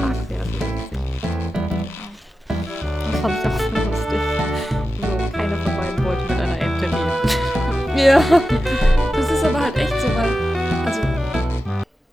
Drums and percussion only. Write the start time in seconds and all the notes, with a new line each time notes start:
0.14 short guiro
0.29 high conga, long guiro
0.45 high conga
0.61 high conga, short guiro
0.77 short guiro
0.92 long guiro
1.09 high conga
1.24 high conga, short guiro
1.40 short guiro
1.55 high conga, long guiro
1.71 high conga, long guiro
2.50 high conga, long guiro
2.82 long guiro
3.13 high conga, short guiro
3.29 short guiro
3.44 low conga, long guiro
3.76 high conga, short guiro
3.93 short guiro
4.08 long guiro
4.39 high conga, short guiro
4.56 short guiro
4.71 low conga, long guiro
5.03 high conga, short guiro
5.19 short guiro
5.35 long guiro
5.66 high conga, short guiro
5.82 short guiro
5.98 low conga, long guiro
6.29 high conga, short guiro
6.45 short guiro
6.61 low conga, long guiro
6.92 high conga, short guiro
7.09 short guiro
7.24 low conga, long guiro
7.55 high conga, short guiro
7.72 short guiro
7.87 long guiro
8.18 high conga, short guiro
8.34 short guiro
8.50 low conga, long guiro
8.81 high conga, short guiro
8.98 short guiro
9.13 long guiro
9.44 high conga, short guiro
9.61 short guiro
9.76 low conga, long guiro
10.07 high conga, low conga, short guiro
10.24 short guiro
10.39 long guiro
10.71 high conga, short guiro
10.87 short guiro
11.03 low conga
11.34 high conga, short guiro
11.50 short guiro
11.65 long guiro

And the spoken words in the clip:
Tagwärter, sagt sie. Genau. Das fand ich auch so lustig. So, keiner von beiden wollte mit einer Ente reden. Ja. Das ist aber halt echt so, weil, also